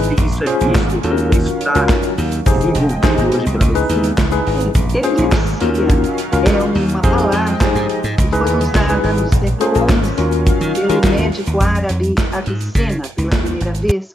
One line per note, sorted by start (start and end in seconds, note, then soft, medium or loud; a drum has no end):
0.00 0.11 G#1 medium
0.00 0.17 C#3 medium
0.00 0.17 E3 medium
0.00 0.17 B3 medium
0.00 0.13 D#4 medium
0.00 0.13 E4 medium
0.00 0.13 G#4 medium
0.00 0.13 B4 loud
0.00 0.17 D#5 medium
0.00 closed hi-hat medium
0.00 shaker medium
0.18 0.39 A#1 loud
0.18 1.03 G#3 medium
0.18 1.03 A#3 medium
0.18 1.02 C#4 medium
0.18 kick loud
0.18 closed hi-hat medium
0.18 shaker medium
0.32 closed hi-hat medium
0.32 shaker medium
0.46 0.77 C#4 loud
0.46 0.77 F4 medium
0.46 0.77 G#4 medium
0.46 0.77 C5 loud
0.46 closed hi-hat medium
0.61 0.72 A#1 loud
0.61 closed hi-hat medium
0.61 shaker medium
0.74 0.96 G#1 loud
0.74 kick loud
0.74 snare loud
0.74 clap loud
0.74 shaker medium
0.90 closed hi-hat medium
0.90 shaker soft
1.03 1.46 D#2 medium
1.03 2.45 D#3 medium
1.03 2.45 F#3 medium
1.03 2.45 C#4 medium
1.03 1.61 C#4 medium
1.03 1.61 F4 medium
1.03 1.61 F#4 medium
1.03 1.11 A4 medium
1.03 2.45 F5 medium
1.03 closed hi-hat medium
1.11 1.65 A#4 loud
1.17 closed hi-hat medium
1.17 shaker soft
1.32 kick loud
1.32 closed hi-hat medium
1.32 shaker medium
1.46 closed hi-hat medium
1.46 shaker soft
1.61 closed hi-hat medium
1.75 1.86 C#2 medium
1.75 2.13 C#4 loud
1.75 2.13 F4 medium
1.75 2.13 F#4 medium
1.75 2.13 A#4 loud
1.75 closed hi-hat medium
1.75 shaker soft
1.89 kick loud
1.89 snare loud
1.89 clap loud
1.89 shaker medium
2.03 closed hi-hat medium
2.03 shaker soft
2.18 2.39 D#2 loud
2.18 open hi-hat medium
2.18 shaker medium
2.32 closed hi-hat medium
2.32 shaker medium
2.46 2.68 F1 loud
2.46 3.60 F3 medium
2.46 3.60 G#3 medium
2.46 2.76 D#4 loud
2.46 2.76 G4 medium
2.46 2.77 G#4 medium
2.46 2.77 C5 loud
2.46 4.73 D#5 medium
2.46 3.60 G5 medium
2.46 kick loud
2.46 closed hi-hat medium
2.46 shaker medium
2.61 closed hi-hat medium
2.61 shaker medium
2.75 2.96 F1 loud
2.75 closed hi-hat medium
2.75 shaker soft
2.89 closed hi-hat soft
2.89 shaker soft
3.03 3.41 D#4 medium
3.03 3.41 G4 medium
3.03 3.41 G#4 medium
3.03 3.41 C5 loud
3.03 kick loud
3.03 snare loud
3.03 clap loud
3.03 shaker medium
3.18 3.29 G#1 medium
3.18 closed hi-hat medium
3.18 shaker soft
3.32 closed hi-hat medium
3.46 3.57 C2 medium
3.46 closed hi-hat medium
3.46 shaker soft
3.60 3.82 C#2 loud
3.60 4.74 C#3 medium
3.60 4.74 E3 medium
3.60 4.74 B3 medium
3.60 kick loud
3.60 closed hi-hat medium
3.60 shaker medium
3.74 4.05 D#4 medium
3.74 4.05 E4 medium
3.74 4.05 G#4 medium
3.74 4.05 B4 loud
3.74 closed hi-hat medium
3.74 shaker soft
3.89 4.11 D#2 medium
3.89 closed hi-hat medium
3.89 shaker medium
4.04 closed hi-hat medium
4.04 shaker soft
4.18 4.39 C#2 loud
4.18 kick loud
4.18 snare loud
4.18 clap loud
4.18 shaker medium
4.31 4.70 D#4 medium
4.31 4.70 E4 medium
4.31 4.70 G#4 medium
4.31 4.70 B4 medium
4.31 closed hi-hat medium
4.31 shaker soft
4.47 4.68 G#1 medium
4.47 open hi-hat medium
4.60 closed hi-hat medium
4.60 shaker medium
4.74 4.96 A#1 loud
4.74 5.60 G#3 medium
4.74 5.60 A#3 medium
4.74 7.01 C#4 medium
4.74 kick loud
4.74 closed hi-hat medium
4.74 shaker medium
4.89 closed hi-hat medium
4.89 shaker medium
5.03 5.33 C#4 loud
5.03 5.34 F4 medium
5.03 5.34 G#4 medium
5.03 5.34 C5 loud
5.03 closed hi-hat medium
5.03 shaker soft
5.17 5.29 A#1 loud
5.17 closed hi-hat medium
5.17 shaker medium
5.31 5.53 G#1 loud
5.31 kick loud
5.31 snare loud
5.31 clap loud
5.31 shaker medium
5.47 closed hi-hat medium
5.47 shaker soft
5.60 6.04 D#2 loud
5.60 7.02 D#3 medium
5.60 7.02 F#3 medium
5.60 6.18 C#4 medium
5.60 6.18 F4 medium
5.60 6.18 F#4 medium
5.60 6.18 A#4 loud
5.60 7.02 F5 medium
5.60 closed hi-hat medium
5.75 closed hi-hat medium
5.75 shaker soft
5.90 kick loud
5.90 closed hi-hat medium
5.90 shaker medium
6.04 closed hi-hat medium
6.04 shaker soft
6.18 closed hi-hat medium
6.18 shaker medium
6.32 6.43 C#2 loud
6.32 6.70 C#4 medium
6.32 6.70 F4 medium
6.32 6.70 F#4 medium
6.32 6.70 A#4 loud
6.32 closed hi-hat medium
6.32 shaker soft
6.46 kick loud
6.46 snare loud
6.46 clap loud
6.46 shaker medium
6.60 closed hi-hat medium
6.60 shaker soft
6.75 6.97 D#2 loud
6.75 open hi-hat medium
6.89 closed hi-hat medium
6.89 shaker medium
7.03 7.25 F2 loud
7.03 8.17 F3 medium
7.03 8.17 G#3 medium
7.03 7.34 D#4 loud
7.03 7.34 G4 medium
7.03 7.34 G#4 medium
7.03 7.34 C5 loud
7.03 9.30 D#5 medium
7.03 8.17 G5 medium
7.03 kick loud
7.03 closed hi-hat loud
7.03 shaker medium
7.18 closed hi-hat medium
7.18 shaker medium
7.32 7.54 F2 loud
7.32 closed hi-hat medium
7.32 shaker soft
7.47 closed hi-hat medium
7.47 shaker medium
7.60 7.98 D#4 medium
7.60 7.98 G4 medium
7.60 7.98 G#4 medium
7.60 7.99 C5 loud
7.60 kick loud
7.60 snare loud
7.60 clap loud
7.60 shaker medium
7.75 7.86 G2 loud
7.75 closed hi-hat medium
7.75 shaker soft
7.89 closed hi-hat medium
8.04 8.14 G#2 medium
8.04 closed hi-hat medium
8.04 shaker soft
8.18 8.47 C#2 loud
8.18 9.31 C#3 medium
8.18 9.31 E3 medium
8.18 9.31 B3 medium
8.18 kick loud
8.18 closed hi-hat medium
8.18 shaker medium
8.32 8.62 D#4 medium
8.32 8.62 E4 medium
8.32 8.62 G#4 medium
8.32 8.63 B4 loud
8.32 closed hi-hat medium
8.32 shaker soft
8.47 8.68 D#2 loud
8.47 closed hi-hat medium
8.47 shaker medium
8.61 closed hi-hat medium
8.61 shaker soft
8.75 8.96 C#2 loud
8.75 kick loud
8.75 snare loud
8.75 clap medium
8.75 shaker medium
8.89 9.27 D#4 medium
8.89 9.27 E4 medium
8.89 9.27 G#4 medium
8.89 9.27 B4 loud
8.89 closed hi-hat medium
8.89 shaker soft
9.04 9.25 G#1 medium
9.04 open hi-hat medium
9.18 closed hi-hat medium
9.18 shaker medium
9.32 9.54 A#1 loud
9.32 10.17 G#3 medium
9.32 10.17 A#3 medium
9.32 11.59 C#4 medium
9.32 kick loud
9.32 closed hi-hat medium
9.32 shaker medium
9.47 closed hi-hat medium
9.47 shaker medium
9.60 9.91 C#4 medium
9.60 9.91 F4 medium
9.60 9.91 G#4 medium
9.60 9.91 C5 loud
9.60 closed hi-hat medium
9.60 shaker soft
9.75 9.89 A#1 medium
9.75 closed hi-hat soft
9.75 shaker medium
9.89 10.11 G#1 loud
9.89 kick loud
9.89 snare loud
9.89 clap loud
9.89 shaker medium
10.04 closed hi-hat medium
10.04 shaker medium
10.17 10.50 D#2 medium
10.17 11.60 D#3 medium
10.17 11.60 F#3 medium
10.17 10.75 C#4 medium
10.17 10.75 F4 medium
10.17 10.75 F#4 medium
10.17 10.75 A#4 medium
10.17 11.60 F5 medium
10.17 closed hi-hat medium
10.32 closed hi-hat medium
10.32 shaker soft
10.47 kick loud
10.47 closed hi-hat medium
10.47 shaker medium
10.61 10.72 D#3 loud
10.61 closed hi-hat medium
10.61 shaker soft
10.75 closed hi-hat medium
10.75 shaker medium
10.89 11.00 D#3 medium
10.89 11.27 C#4 medium
10.89 11.27 F4 medium
10.89 11.27 F#4 medium
10.89 11.27 A#4 loud
10.89 closed hi-hat medium
10.89 shaker soft
11.04 11.14 D#3 loud
11.04 kick loud
11.04 snare loud
11.04 clap loud
11.04 shaker medium
11.17 11.29 D#2 medium
11.17 closed hi-hat medium
11.17 shaker soft
11.32 open hi-hat medium
11.46 11.58 D#2 medium
11.46 closed hi-hat medium
11.46 shaker medium
11.61 11.82 F2 loud
11.61 kick loud
11.61 closed hi-hat medium
11.61 shaker medium
11.75 closed hi-hat soft
11.75 shaker soft
11.89 12.11 F2 medium
11.89 closed hi-hat medium
11.89 shaker soft
12.03 closed hi-hat soft
12.03 shaker soft
12.18 kick loud
12.18 snare loud
12.18 clap medium
12.18 shaker medium
12.32 closed hi-hat soft
12.32 shaker soft
12.46 12.68 G#2 medium
12.46 closed hi-hat medium
12.61 closed hi-hat medium
12.61 shaker soft
12.75 12.96 C#3 medium
12.75 kick medium
12.75 closed hi-hat medium
12.75 shaker medium
12.89 closed hi-hat soft
12.89 shaker soft
13.04 closed hi-hat medium
13.04 shaker soft
13.18 13.29 C#2 medium
13.18 closed hi-hat medium
13.18 shaker soft
13.32 13.54 D#2 medium
13.32 kick loud
13.32 snare loud
13.32 clap medium
13.32 shaker medium
13.46 closed hi-hat soft
13.46 shaker soft
13.61 13.82 G#1 medium
13.61 closed hi-hat medium
13.75 closed hi-hat medium
13.75 shaker soft